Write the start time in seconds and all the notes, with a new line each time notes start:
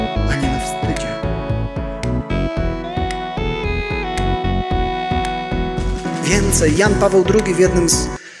Already playing: C#3 E3 A3 C#4 F#4 A4 C#5 E5 C#6
0.16 G#1 E4 B5
0.42 A1 C#3 E3 A3 E4 F#4, kick
0.83 A2 C#3 E3 A3 E4, kick
0.96 E4, finger snap
1.23 A1 C#3 E3 A3 C#4 F#4, kick
1.49 A1, kick
1.76 C#3 E3 A3 E4, kick
2.03 B1, finger snap
2.30 F#1 E4
2.56 E1 E3 F#3 B3 F#4 B4, kick
2.84 F#4
2.97 E2 E3 F#3 B3 F#4, kick
3.11 finger snap
3.37 E1 E3 F#3 B3 G#4 A4, kick
3.64 E1 G#4, kick
3.90 E3 F#3 B3 A4, kick
4.04 F#4
4.17 F#1, finger snap
4.44 F#1 F#4
4.71 E1 E3 F#3 B3 F#4 F#5, kick
5.11 E2 E3 F#3 B3 F#4, kick
5.25 finger snap
5.51 E1 E3 F#3 B3 F#4, kick
5.78 F#1, kick, snare
5.87 snare
5.96 snare
6.05 E3 F#3 B3 F#4, snare
6.14 snare
6.23 snare
6.32 E1, snare
6.41 snare
6.50 snare
6.58 A1, snare
6.67 snare
6.76 snare
6.85 B1 D3 F#3 B3 F#4 B4 D5 B5, kick, crash
7.12 B4
7.25 B2 D3 F#3 B3 F#4 D5, kick
7.39 F#5, finger snap
7.65 B1 D3 F#3 B3 F#4, kick
7.92 B1 D3 F#3 B3 F#4, kick
8.06 D4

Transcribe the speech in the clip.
a nie na wstydzie. Więcej, Jan Paweł II w jednym z